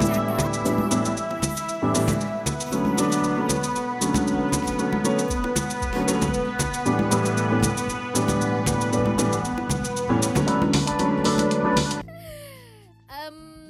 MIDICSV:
0, 0, Header, 1, 8, 480
1, 0, Start_track
1, 0, Key_signature, 2, "minor"
1, 0, Tempo, 517241
1, 122, Time_signature, 4, 2, 24, 8
1, 11151, End_track
2, 0, Start_track
2, 0, Title_t, "Clean electric guitar"
2, 0, Program_c, 0, 27
2, 9713, Note_on_c, 0, 62, 104
2, 9721, Note_on_c, 0, 69, 96
2, 9730, Note_on_c, 0, 71, 116
2, 9846, Note_off_c, 0, 62, 0
2, 9850, Note_off_c, 0, 69, 0
2, 9854, Note_off_c, 0, 71, 0
2, 10081, Note_on_c, 0, 62, 82
2, 10090, Note_on_c, 0, 69, 73
2, 10100, Note_on_c, 0, 71, 91
2, 10261, Note_off_c, 0, 62, 0
2, 10265, Note_off_c, 0, 69, 0
2, 10271, Note_off_c, 0, 71, 0
2, 10430, Note_on_c, 0, 62, 79
2, 10440, Note_on_c, 0, 69, 69
2, 10449, Note_on_c, 0, 71, 85
2, 10620, Note_off_c, 0, 62, 0
2, 10625, Note_off_c, 0, 69, 0
2, 10630, Note_off_c, 0, 71, 0
2, 10800, Note_on_c, 0, 62, 103
2, 10808, Note_on_c, 0, 69, 98
2, 10816, Note_on_c, 0, 71, 117
2, 10916, Note_off_c, 0, 62, 0
2, 10920, Note_off_c, 0, 69, 0
2, 10924, Note_off_c, 0, 71, 0
2, 11151, End_track
3, 0, Start_track
3, 0, Title_t, "Analog synth pad"
3, 0, Program_c, 1, 89
3, 0, Note_on_c, 1, 64, 78
3, 0, Note_on_c, 1, 76, 78
3, 2043, Note_on_c, 1, 59, 76
3, 2043, Note_on_c, 1, 71, 78
3, 2052, Note_off_c, 1, 64, 0
3, 2052, Note_off_c, 1, 76, 0
3, 9709, Note_off_c, 1, 71, 0
3, 9720, Note_on_c, 1, 71, 78
3, 9721, Note_on_c, 1, 62, 79
3, 9733, Note_off_c, 1, 59, 0
3, 11151, Note_off_c, 1, 62, 0
3, 11151, Note_off_c, 1, 71, 0
3, 11151, End_track
4, 0, Start_track
4, 0, Title_t, "Grand piano"
4, 0, Program_c, 2, 0
4, 0, Note_on_c, 2, 45, 69
4, 0, Note_on_c, 2, 52, 64
4, 0, Note_on_c, 2, 55, 66
4, 0, Note_on_c, 2, 59, 64
4, 0, Note_on_c, 2, 62, 76
4, 568, Note_off_c, 2, 45, 0
4, 571, Note_off_c, 2, 52, 0
4, 573, Note_off_c, 2, 55, 0
4, 575, Note_off_c, 2, 59, 0
4, 577, Note_off_c, 2, 62, 0
4, 597, Note_on_c, 2, 45, 66
4, 600, Note_on_c, 2, 52, 60
4, 602, Note_on_c, 2, 55, 60
4, 604, Note_on_c, 2, 59, 58
4, 605, Note_on_c, 2, 62, 75
4, 741, Note_off_c, 2, 45, 0
4, 742, Note_off_c, 2, 52, 0
4, 743, Note_off_c, 2, 55, 0
4, 744, Note_off_c, 2, 59, 0
4, 745, Note_off_c, 2, 62, 0
4, 839, Note_on_c, 2, 45, 75
4, 842, Note_on_c, 2, 52, 71
4, 844, Note_on_c, 2, 55, 73
4, 847, Note_on_c, 2, 59, 75
4, 849, Note_on_c, 2, 62, 89
4, 982, Note_off_c, 2, 45, 0
4, 983, Note_off_c, 2, 52, 0
4, 984, Note_off_c, 2, 55, 0
4, 986, Note_off_c, 2, 59, 0
4, 987, Note_off_c, 2, 62, 0
4, 1687, Note_on_c, 2, 45, 72
4, 1689, Note_on_c, 2, 52, 67
4, 1692, Note_on_c, 2, 55, 66
4, 1695, Note_on_c, 2, 59, 63
4, 1696, Note_on_c, 2, 62, 77
4, 1773, Note_off_c, 2, 45, 0
4, 1774, Note_off_c, 2, 52, 0
4, 1776, Note_off_c, 2, 55, 0
4, 1777, Note_off_c, 2, 59, 0
4, 1778, Note_off_c, 2, 62, 0
4, 1798, Note_on_c, 2, 45, 86
4, 1801, Note_on_c, 2, 52, 80
4, 1803, Note_on_c, 2, 55, 77
4, 1804, Note_on_c, 2, 59, 77
4, 1807, Note_on_c, 2, 62, 96
4, 1941, Note_off_c, 2, 45, 0
4, 1943, Note_off_c, 2, 52, 0
4, 1944, Note_off_c, 2, 55, 0
4, 1945, Note_off_c, 2, 59, 0
4, 1946, Note_off_c, 2, 62, 0
4, 2517, Note_on_c, 2, 50, 68
4, 2521, Note_on_c, 2, 54, 64
4, 2525, Note_on_c, 2, 57, 65
4, 2527, Note_on_c, 2, 61, 78
4, 2733, Note_off_c, 2, 50, 0
4, 2735, Note_off_c, 2, 54, 0
4, 2736, Note_off_c, 2, 57, 0
4, 2737, Note_off_c, 2, 61, 0
4, 2759, Note_on_c, 2, 50, 85
4, 2763, Note_on_c, 2, 54, 76
4, 2766, Note_on_c, 2, 57, 77
4, 2770, Note_on_c, 2, 62, 94
4, 3098, Note_off_c, 2, 50, 0
4, 3100, Note_off_c, 2, 54, 0
4, 3102, Note_off_c, 2, 57, 0
4, 3104, Note_off_c, 2, 62, 0
4, 3127, Note_on_c, 2, 50, 72
4, 3131, Note_on_c, 2, 54, 64
4, 3135, Note_on_c, 2, 57, 65
4, 3138, Note_on_c, 2, 61, 75
4, 3255, Note_off_c, 2, 50, 0
4, 3256, Note_off_c, 2, 54, 0
4, 3258, Note_off_c, 2, 57, 0
4, 3260, Note_off_c, 2, 61, 0
4, 3714, Note_on_c, 2, 50, 74
4, 3720, Note_on_c, 2, 54, 66
4, 3727, Note_on_c, 2, 57, 68
4, 3734, Note_on_c, 2, 61, 76
4, 4411, Note_off_c, 2, 50, 0
4, 4414, Note_off_c, 2, 54, 0
4, 4417, Note_off_c, 2, 57, 0
4, 4421, Note_off_c, 2, 61, 0
4, 4436, Note_on_c, 2, 50, 67
4, 4439, Note_on_c, 2, 54, 61
4, 4441, Note_on_c, 2, 57, 64
4, 4444, Note_on_c, 2, 61, 77
4, 4580, Note_off_c, 2, 50, 0
4, 4582, Note_off_c, 2, 54, 0
4, 4583, Note_off_c, 2, 57, 0
4, 4584, Note_off_c, 2, 61, 0
4, 4675, Note_on_c, 2, 50, 79
4, 4676, Note_on_c, 2, 54, 75
4, 4681, Note_on_c, 2, 57, 70
4, 4684, Note_on_c, 2, 61, 91
4, 4819, Note_off_c, 2, 50, 0
4, 4820, Note_off_c, 2, 54, 0
4, 4823, Note_off_c, 2, 57, 0
4, 4824, Note_off_c, 2, 61, 0
4, 5522, Note_on_c, 2, 50, 71
4, 5526, Note_on_c, 2, 54, 67
4, 5528, Note_on_c, 2, 57, 65
4, 5530, Note_on_c, 2, 61, 79
4, 5611, Note_off_c, 2, 50, 0
4, 5613, Note_off_c, 2, 54, 0
4, 5614, Note_off_c, 2, 57, 0
4, 5615, Note_off_c, 2, 61, 0
4, 5632, Note_on_c, 2, 50, 85
4, 5637, Note_on_c, 2, 54, 84
4, 5639, Note_on_c, 2, 57, 76
4, 5642, Note_on_c, 2, 61, 98
4, 5778, Note_off_c, 2, 50, 0
4, 5781, Note_off_c, 2, 54, 0
4, 5782, Note_off_c, 2, 57, 0
4, 5783, Note_off_c, 2, 61, 0
4, 6357, Note_on_c, 2, 45, 70
4, 6359, Note_on_c, 2, 52, 65
4, 6361, Note_on_c, 2, 55, 67
4, 6364, Note_on_c, 2, 59, 65
4, 6366, Note_on_c, 2, 62, 77
4, 6573, Note_off_c, 2, 45, 0
4, 6573, Note_off_c, 2, 52, 0
4, 6574, Note_off_c, 2, 55, 0
4, 6576, Note_off_c, 2, 59, 0
4, 6577, Note_off_c, 2, 62, 0
4, 6592, Note_on_c, 2, 45, 88
4, 6595, Note_on_c, 2, 52, 79
4, 6597, Note_on_c, 2, 55, 76
4, 6600, Note_on_c, 2, 59, 75
4, 6601, Note_on_c, 2, 64, 89
4, 6935, Note_off_c, 2, 45, 0
4, 6936, Note_off_c, 2, 52, 0
4, 6937, Note_off_c, 2, 55, 0
4, 6939, Note_off_c, 2, 59, 0
4, 6939, Note_off_c, 2, 64, 0
4, 6963, Note_on_c, 2, 45, 75
4, 6967, Note_on_c, 2, 52, 66
4, 6969, Note_on_c, 2, 55, 66
4, 6970, Note_on_c, 2, 59, 66
4, 6973, Note_on_c, 2, 62, 80
4, 7093, Note_off_c, 2, 45, 0
4, 7094, Note_off_c, 2, 52, 0
4, 7095, Note_off_c, 2, 55, 0
4, 7096, Note_off_c, 2, 59, 0
4, 7097, Note_off_c, 2, 62, 0
4, 7550, Note_on_c, 2, 45, 74
4, 7554, Note_on_c, 2, 52, 65
4, 7560, Note_on_c, 2, 55, 68
4, 7565, Note_on_c, 2, 59, 70
4, 7570, Note_on_c, 2, 62, 81
4, 8249, Note_off_c, 2, 45, 0
4, 8251, Note_off_c, 2, 52, 0
4, 8254, Note_off_c, 2, 55, 0
4, 8256, Note_off_c, 2, 59, 0
4, 8259, Note_off_c, 2, 62, 0
4, 8276, Note_on_c, 2, 45, 70
4, 8278, Note_on_c, 2, 52, 63
4, 8282, Note_on_c, 2, 55, 63
4, 8282, Note_on_c, 2, 59, 64
4, 8286, Note_on_c, 2, 62, 79
4, 8420, Note_off_c, 2, 45, 0
4, 8421, Note_off_c, 2, 52, 0
4, 8423, Note_off_c, 2, 55, 0
4, 8423, Note_off_c, 2, 59, 0
4, 8425, Note_off_c, 2, 62, 0
4, 8514, Note_on_c, 2, 45, 79
4, 8518, Note_on_c, 2, 52, 78
4, 8520, Note_on_c, 2, 55, 76
4, 8522, Note_on_c, 2, 59, 76
4, 8525, Note_on_c, 2, 62, 94
4, 8660, Note_off_c, 2, 45, 0
4, 8661, Note_off_c, 2, 52, 0
4, 8662, Note_off_c, 2, 55, 0
4, 8663, Note_off_c, 2, 59, 0
4, 8665, Note_off_c, 2, 62, 0
4, 9362, Note_on_c, 2, 45, 86
4, 9366, Note_on_c, 2, 52, 80
4, 9367, Note_on_c, 2, 55, 80
4, 9371, Note_on_c, 2, 59, 80
4, 9372, Note_on_c, 2, 61, 95
4, 9492, Note_off_c, 2, 45, 0
4, 9494, Note_off_c, 2, 52, 0
4, 9494, Note_off_c, 2, 55, 0
4, 9496, Note_off_c, 2, 59, 0
4, 9497, Note_off_c, 2, 61, 0
4, 9604, Note_on_c, 2, 50, 85
4, 9606, Note_on_c, 2, 54, 72
4, 9610, Note_on_c, 2, 57, 74
4, 9612, Note_on_c, 2, 61, 95
4, 9958, Note_off_c, 2, 50, 0
4, 9959, Note_off_c, 2, 54, 0
4, 9961, Note_off_c, 2, 57, 0
4, 9962, Note_off_c, 2, 61, 0
4, 10196, Note_on_c, 2, 50, 70
4, 10200, Note_on_c, 2, 54, 65
4, 10202, Note_on_c, 2, 57, 66
4, 10206, Note_on_c, 2, 61, 77
4, 10412, Note_off_c, 2, 50, 0
4, 10414, Note_off_c, 2, 54, 0
4, 10415, Note_off_c, 2, 57, 0
4, 10417, Note_off_c, 2, 61, 0
4, 10437, Note_on_c, 2, 50, 86
4, 10440, Note_on_c, 2, 54, 77
4, 10442, Note_on_c, 2, 57, 81
4, 10445, Note_on_c, 2, 62, 92
4, 10777, Note_off_c, 2, 50, 0
4, 10779, Note_off_c, 2, 54, 0
4, 10780, Note_off_c, 2, 57, 0
4, 10781, Note_off_c, 2, 62, 0
4, 10807, Note_on_c, 2, 50, 74
4, 10810, Note_on_c, 2, 54, 67
4, 10813, Note_on_c, 2, 57, 68
4, 10816, Note_on_c, 2, 61, 80
4, 10934, Note_off_c, 2, 50, 0
4, 10936, Note_off_c, 2, 54, 0
4, 10937, Note_off_c, 2, 57, 0
4, 10939, Note_off_c, 2, 61, 0
4, 11151, End_track
5, 0, Start_track
5, 0, Title_t, "Riser"
5, 0, Program_c, 3, 103
5, 9719, Note_on_c, 3, 60, 75
5, 11151, Note_off_c, 3, 60, 0
5, 11151, End_track
6, 0, Start_track
6, 0, Title_t, "Swell"
6, 0, Program_c, 4, 103
6, 8760, Note_on_c, 4, 60, 64
6, 9721, Note_off_c, 4, 60, 0
6, 11151, End_track
7, 0, Start_track
7, 0, Title_t, "Muted clean electric guitar strokes"
7, 9952, Note_on_c, 9, 29, 31
7, 10045, Note_off_c, 9, 29, 0
7, 11043, Note_on_c, 9, 29, 31
7, 11136, Note_off_c, 9, 29, 0
7, 11151, End_track
8, 0, Start_track
8, 0, Title_t, "Drums"
8, 3, Note_on_c, 9, 64, 75
8, 15, Note_on_c, 9, 63, 88
8, 15, Note_on_c, 9, 82, 37
8, 95, Note_off_c, 9, 64, 0
8, 108, Note_off_c, 9, 63, 0
8, 108, Note_off_c, 9, 82, 0
8, 127, Note_on_c, 9, 82, 28
8, 219, Note_off_c, 9, 82, 0
8, 357, Note_on_c, 9, 64, 84
8, 366, Note_on_c, 9, 82, 67
8, 450, Note_off_c, 9, 64, 0
8, 459, Note_off_c, 9, 82, 0
8, 496, Note_on_c, 9, 82, 37
8, 588, Note_off_c, 9, 82, 0
8, 606, Note_on_c, 9, 82, 26
8, 698, Note_off_c, 9, 82, 0
8, 727, Note_on_c, 9, 63, 81
8, 819, Note_off_c, 9, 63, 0
8, 843, Note_on_c, 9, 60, 39
8, 846, Note_on_c, 9, 82, 64
8, 936, Note_off_c, 9, 60, 0
8, 939, Note_off_c, 9, 82, 0
8, 976, Note_on_c, 9, 82, 39
8, 1068, Note_off_c, 9, 82, 0
8, 1087, Note_on_c, 9, 82, 27
8, 1179, Note_off_c, 9, 82, 0
8, 1213, Note_on_c, 9, 60, 44
8, 1305, Note_off_c, 9, 60, 0
8, 1318, Note_on_c, 9, 63, 58
8, 1320, Note_on_c, 9, 64, 64
8, 1325, Note_on_c, 9, 60, 45
8, 1326, Note_on_c, 9, 82, 68
8, 1411, Note_off_c, 9, 63, 0
8, 1412, Note_off_c, 9, 64, 0
8, 1418, Note_off_c, 9, 60, 0
8, 1419, Note_off_c, 9, 82, 0
8, 1455, Note_on_c, 9, 82, 38
8, 1548, Note_off_c, 9, 82, 0
8, 1566, Note_on_c, 9, 82, 28
8, 1659, Note_off_c, 9, 82, 0
8, 1807, Note_on_c, 9, 82, 69
8, 1899, Note_off_c, 9, 82, 0
8, 1927, Note_on_c, 9, 64, 75
8, 1931, Note_on_c, 9, 63, 88
8, 1935, Note_on_c, 9, 82, 39
8, 2020, Note_off_c, 9, 64, 0
8, 2024, Note_off_c, 9, 63, 0
8, 2028, Note_off_c, 9, 82, 0
8, 2047, Note_on_c, 9, 82, 28
8, 2140, Note_off_c, 9, 82, 0
8, 2283, Note_on_c, 9, 64, 71
8, 2286, Note_on_c, 9, 82, 69
8, 2376, Note_off_c, 9, 64, 0
8, 2379, Note_off_c, 9, 82, 0
8, 2415, Note_on_c, 9, 82, 39
8, 2508, Note_off_c, 9, 82, 0
8, 2526, Note_on_c, 9, 82, 30
8, 2619, Note_off_c, 9, 82, 0
8, 2643, Note_on_c, 9, 63, 69
8, 2736, Note_off_c, 9, 63, 0
8, 2759, Note_on_c, 9, 60, 47
8, 2765, Note_on_c, 9, 82, 72
8, 2851, Note_off_c, 9, 60, 0
8, 2857, Note_off_c, 9, 82, 0
8, 2894, Note_on_c, 9, 82, 40
8, 2987, Note_off_c, 9, 82, 0
8, 3004, Note_on_c, 9, 82, 31
8, 3097, Note_off_c, 9, 82, 0
8, 3236, Note_on_c, 9, 63, 50
8, 3240, Note_on_c, 9, 64, 67
8, 3242, Note_on_c, 9, 60, 43
8, 3244, Note_on_c, 9, 82, 72
8, 3329, Note_off_c, 9, 63, 0
8, 3333, Note_off_c, 9, 64, 0
8, 3335, Note_off_c, 9, 60, 0
8, 3336, Note_off_c, 9, 82, 0
8, 3373, Note_on_c, 9, 82, 39
8, 3466, Note_off_c, 9, 82, 0
8, 3486, Note_on_c, 9, 82, 29
8, 3579, Note_off_c, 9, 82, 0
8, 3725, Note_on_c, 9, 82, 69
8, 3818, Note_off_c, 9, 82, 0
8, 3845, Note_on_c, 9, 64, 73
8, 3846, Note_on_c, 9, 63, 92
8, 3854, Note_on_c, 9, 82, 40
8, 3938, Note_off_c, 9, 63, 0
8, 3938, Note_off_c, 9, 64, 0
8, 3947, Note_off_c, 9, 82, 0
8, 3966, Note_on_c, 9, 82, 29
8, 4059, Note_off_c, 9, 82, 0
8, 4198, Note_on_c, 9, 64, 74
8, 4205, Note_on_c, 9, 82, 72
8, 4291, Note_off_c, 9, 64, 0
8, 4297, Note_off_c, 9, 82, 0
8, 4335, Note_on_c, 9, 82, 44
8, 4427, Note_off_c, 9, 82, 0
8, 4444, Note_on_c, 9, 82, 30
8, 4537, Note_off_c, 9, 82, 0
8, 4572, Note_on_c, 9, 63, 79
8, 4665, Note_off_c, 9, 63, 0
8, 4683, Note_on_c, 9, 60, 46
8, 4684, Note_on_c, 9, 82, 70
8, 4776, Note_off_c, 9, 60, 0
8, 4777, Note_off_c, 9, 82, 0
8, 4813, Note_on_c, 9, 82, 41
8, 4906, Note_off_c, 9, 82, 0
8, 4924, Note_on_c, 9, 82, 32
8, 5016, Note_off_c, 9, 82, 0
8, 5048, Note_on_c, 9, 60, 53
8, 5141, Note_off_c, 9, 60, 0
8, 5155, Note_on_c, 9, 63, 51
8, 5158, Note_on_c, 9, 64, 65
8, 5162, Note_on_c, 9, 82, 71
8, 5164, Note_on_c, 9, 60, 44
8, 5248, Note_off_c, 9, 63, 0
8, 5251, Note_off_c, 9, 64, 0
8, 5255, Note_off_c, 9, 82, 0
8, 5256, Note_off_c, 9, 60, 0
8, 5291, Note_on_c, 9, 82, 43
8, 5384, Note_off_c, 9, 82, 0
8, 5403, Note_on_c, 9, 82, 30
8, 5495, Note_off_c, 9, 82, 0
8, 5642, Note_on_c, 9, 82, 72
8, 5735, Note_off_c, 9, 82, 0
8, 5767, Note_on_c, 9, 63, 73
8, 5770, Note_on_c, 9, 64, 71
8, 5770, Note_on_c, 9, 82, 42
8, 5859, Note_off_c, 9, 63, 0
8, 5863, Note_off_c, 9, 64, 0
8, 5863, Note_off_c, 9, 82, 0
8, 5881, Note_on_c, 9, 82, 30
8, 5974, Note_off_c, 9, 82, 0
8, 6117, Note_on_c, 9, 64, 78
8, 6122, Note_on_c, 9, 82, 73
8, 6210, Note_off_c, 9, 64, 0
8, 6215, Note_off_c, 9, 82, 0
8, 6251, Note_on_c, 9, 82, 43
8, 6344, Note_off_c, 9, 82, 0
8, 6363, Note_on_c, 9, 82, 31
8, 6456, Note_off_c, 9, 82, 0
8, 6487, Note_on_c, 9, 63, 77
8, 6580, Note_off_c, 9, 63, 0
8, 6599, Note_on_c, 9, 60, 44
8, 6602, Note_on_c, 9, 82, 75
8, 6692, Note_off_c, 9, 60, 0
8, 6695, Note_off_c, 9, 82, 0
8, 6732, Note_on_c, 9, 82, 43
8, 6824, Note_off_c, 9, 82, 0
8, 6843, Note_on_c, 9, 82, 32
8, 6935, Note_off_c, 9, 82, 0
8, 7076, Note_on_c, 9, 64, 71
8, 7077, Note_on_c, 9, 63, 58
8, 7079, Note_on_c, 9, 60, 42
8, 7084, Note_on_c, 9, 82, 78
8, 7168, Note_off_c, 9, 64, 0
8, 7170, Note_off_c, 9, 63, 0
8, 7171, Note_off_c, 9, 60, 0
8, 7177, Note_off_c, 9, 82, 0
8, 7214, Note_on_c, 9, 82, 43
8, 7307, Note_off_c, 9, 82, 0
8, 7326, Note_on_c, 9, 82, 32
8, 7419, Note_off_c, 9, 82, 0
8, 7565, Note_on_c, 9, 82, 76
8, 7658, Note_off_c, 9, 82, 0
8, 7684, Note_on_c, 9, 63, 79
8, 7688, Note_on_c, 9, 64, 71
8, 7695, Note_on_c, 9, 82, 44
8, 7777, Note_off_c, 9, 63, 0
8, 7780, Note_off_c, 9, 64, 0
8, 7788, Note_off_c, 9, 82, 0
8, 7807, Note_on_c, 9, 82, 30
8, 7900, Note_off_c, 9, 82, 0
8, 8040, Note_on_c, 9, 64, 89
8, 8046, Note_on_c, 9, 82, 69
8, 8133, Note_off_c, 9, 64, 0
8, 8139, Note_off_c, 9, 82, 0
8, 8176, Note_on_c, 9, 82, 43
8, 8269, Note_off_c, 9, 82, 0
8, 8285, Note_on_c, 9, 82, 30
8, 8378, Note_off_c, 9, 82, 0
8, 8404, Note_on_c, 9, 63, 79
8, 8497, Note_off_c, 9, 63, 0
8, 8519, Note_on_c, 9, 60, 45
8, 8526, Note_on_c, 9, 82, 71
8, 8612, Note_off_c, 9, 60, 0
8, 8619, Note_off_c, 9, 82, 0
8, 8655, Note_on_c, 9, 82, 42
8, 8748, Note_off_c, 9, 82, 0
8, 8767, Note_on_c, 9, 82, 31
8, 8860, Note_off_c, 9, 82, 0
8, 8887, Note_on_c, 9, 60, 53
8, 8980, Note_off_c, 9, 60, 0
8, 8996, Note_on_c, 9, 63, 52
8, 8998, Note_on_c, 9, 64, 66
8, 9001, Note_on_c, 9, 60, 46
8, 9006, Note_on_c, 9, 82, 71
8, 9089, Note_off_c, 9, 63, 0
8, 9091, Note_off_c, 9, 64, 0
8, 9094, Note_off_c, 9, 60, 0
8, 9099, Note_off_c, 9, 82, 0
8, 9135, Note_on_c, 9, 82, 40
8, 9228, Note_off_c, 9, 82, 0
8, 9248, Note_on_c, 9, 82, 30
8, 9340, Note_off_c, 9, 82, 0
8, 9487, Note_on_c, 9, 82, 70
8, 9580, Note_off_c, 9, 82, 0
8, 9607, Note_on_c, 9, 63, 83
8, 9611, Note_on_c, 9, 64, 86
8, 9616, Note_on_c, 9, 82, 43
8, 9700, Note_off_c, 9, 63, 0
8, 9703, Note_off_c, 9, 64, 0
8, 9709, Note_off_c, 9, 82, 0
8, 9723, Note_on_c, 9, 42, 50
8, 9816, Note_off_c, 9, 42, 0
8, 9853, Note_on_c, 9, 63, 91
8, 9946, Note_off_c, 9, 63, 0
8, 9961, Note_on_c, 9, 46, 96
8, 9964, Note_on_c, 9, 64, 95
8, 10054, Note_off_c, 9, 46, 0
8, 10057, Note_off_c, 9, 64, 0
8, 10091, Note_on_c, 9, 42, 65
8, 10184, Note_off_c, 9, 42, 0
8, 10198, Note_on_c, 9, 63, 64
8, 10202, Note_on_c, 9, 42, 52
8, 10291, Note_off_c, 9, 63, 0
8, 10295, Note_off_c, 9, 42, 0
8, 10434, Note_on_c, 9, 60, 52
8, 10441, Note_on_c, 9, 46, 85
8, 10527, Note_off_c, 9, 60, 0
8, 10534, Note_off_c, 9, 46, 0
8, 10561, Note_on_c, 9, 63, 89
8, 10571, Note_on_c, 9, 42, 64
8, 10654, Note_off_c, 9, 63, 0
8, 10664, Note_off_c, 9, 42, 0
8, 10683, Note_on_c, 9, 42, 52
8, 10775, Note_off_c, 9, 42, 0
8, 10917, Note_on_c, 9, 63, 62
8, 10921, Note_on_c, 9, 46, 94
8, 10921, Note_on_c, 9, 64, 82
8, 10923, Note_on_c, 9, 60, 44
8, 11010, Note_off_c, 9, 63, 0
8, 11013, Note_off_c, 9, 46, 0
8, 11014, Note_off_c, 9, 64, 0
8, 11016, Note_off_c, 9, 60, 0
8, 11051, Note_on_c, 9, 42, 63
8, 11144, Note_off_c, 9, 42, 0
8, 11151, End_track
0, 0, End_of_file